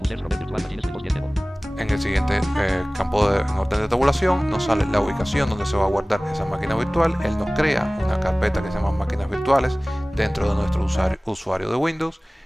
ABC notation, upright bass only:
X:1
M:7/8
L:1/16
Q:1/4=113
K:Cblyd
V:1 name="Upright bass" clef=bass
G,,,2 G,,,4 G,,,2 D,,2 G,,2 G,,,2 | D,,2 D,,4 D,,4 D,,4 | D,,2 D,,4 D,,2 A,,,2 D,2 D,,2 | D,,2 G,,4 D,,2 D,,2 D,,4 |
D,,2 D,, z D,,2 D,,2 G,,2 D,,4 | D,,2 D,,4 D,,2 D,,2 D,,4 |]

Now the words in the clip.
Users Robert Virtual Machines Windows 10 Demo. En el siguiente eh, campo de- en orden de tabulación nos sale la ubicación donde se va a guardar esa máquina virtual. Él nos crea una carpeta que se llama máquinas virtuales dentro de nuestro usuario, usuario de Windows,